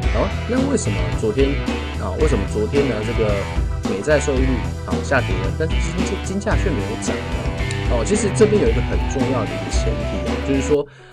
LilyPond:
<<
  \new Staff \with { instrumentName = "Harmonica" } { \time 4/4 \key e \minor \tempo 4 = 112 r1 | r1 | r1 | r1 |
r8 a''16 g''16 a''16 g''16 e''16 g''16 e''16 d''16 e''16 d''16 b'16 d''16 b'8 | }
  \new Staff \with { instrumentName = "Tonewheel organ" } { \time 4/4 \key e \minor <e' g' b' e''>1~ | <e' g' b' e''>1 | <e' g' b'>1~ | <e' g' b'>1 |
r1 | }
  \new Staff \with { instrumentName = "Distorted electric guitar" } { \clef bass \time 4/4 \key e \minor e,8 e,8 e,8 a,8 e,8 b,8 d8 e,8 | e,8 e,8 b,8 a,8 e,8 e,8 r8 d8 | e,8 e,8 e,8 a,8 e,8 b,8 d8 e,8 | g,4 e,4 g,4 e,8 g,8 |
<e, b,>4 <e, cis>8 <e, cis>8 <e, b,>4 <e, cis>8 <e, cis>8 | }
  \new Staff \with { instrumentName = "Fingered electric bass" } { \clef bass \time 4/4 \key e \minor e,,8 e,,8 e,,8 a,,8 e,,8 b,,8 d,8 e,,8 | e,,8 e,,8 b,,8 a,,8 e,,8 e,,8 r8 d,8 | e,,8 e,,8 e,,8 a,,8 e,,8 b,,8 d,8 e,,8 | g,,4 e,,4 g,,4 e,,8 g,,8 |
e,,8 e,,8 a,,4 c,8 c,8 d,8 d,8 | }
  \new DrumStaff \with { instrumentName = "Drums" } \drummode { \time 4/4 <cymc bd>8 hho8 <hho sn>8 hho16 bd16 <hho bd>8 <hho bd>8 <hho sn>8 hho8 | <hho bd>8 hho8 <hho sn>8 hho16 bd16 <hho bd>8 <hho bd>8 <hho sn>8 hho8 | <hho bd>8 hho8 <hho sn>8 hho16 bd16 <hho bd>8 <hho bd>8 <hho sn>8 hho8 | <hho bd>8 hho8 <hho sn>8 <hho bd>16 bd16 <hho bd>8 <hho bd>8 sn16 toml16 sn16 sn16 |
<hho bd>8 <hho bd>8 <hho sn>8 hho8 <hho bd>8 hho8 <hho sn>8 hho8 | }
>>